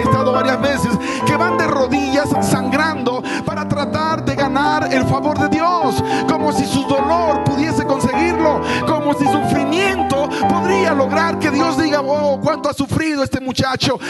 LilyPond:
<<
  \new Staff \with { instrumentName = "Grand piano" } { \time 2/4 \key c \major \tempo 4 = 104 <c'' c'''>16 <d'' d'''>16 <e'' e'''>8. <b' b''>8 <c'' c'''>16 | <b' b''>16 <a' a''>16 <c'' c'''>8. <g' g''>8 <a' a''>16 | <g' e'' g''>2~ | <g' e'' g''>4 r4 |
<g' g''>16 <f' f''>16 <e' e''>8. <g' g''>8 <a' a''>16 | <g' g''>16 <a' a''>16 <g' g''>8 <a' a''>16 <g' g''>8 <a' a''>16 | <gis' gis''>16 <a' a''>16 <gis' gis''>8. <a' a''>8 <b' b''>16 | <gis' gis''>16 <a' a''>16 <b' b''>8 <b' b''>16 <d'' d'''>8 <b' b''>16 |
<g' g''>16 <f' f''>16 <e' e''>8. <g' g''>8 <a' a''>16 | <g' g''>16 <a' a''>16 <b' g'' b''>8. <g' g''>8 <b' b''>16 | <c'' g'' c'''>2 | }
  \new Staff \with { instrumentName = "Grand piano" } { \clef bass \time 2/4 \key c \major a,8 <c' e'>8 e,8 <c' e'>8 | a,8 <c' e'>8 e,8 <c' e'>8 | g,8 <g c' e'>8 c8 <g c' e'>8 | g,8 <a,, a,>8 <b,, b,>8 <d, d>8 |
c8 <g c'>8 g,8 <g c' e'>8 | c8 <g c' e'>8 g,8 <g c' e'>8 | e,8 <e d' e'>8 b,8 <e d' e'>8 | e,8 <e d' e'>8 b,8 <e d' e'>8 |
a,8 <e c'>8 e,8 <e c' e'>8 | g,8 <g c' e'>8 g,8 <g b f'>8 | c8 <g c' e'>8 g,8 <g c' e'>8 | }
>>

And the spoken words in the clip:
he estado varias veces, que van de rodillas sangrando para tratar de ganar el favor de Dios. Como si su dolor pudiese conseguirlo. Como si sufrimiento podría lograr que Dios diga, oh, cuánto ha sufrido este muchacho.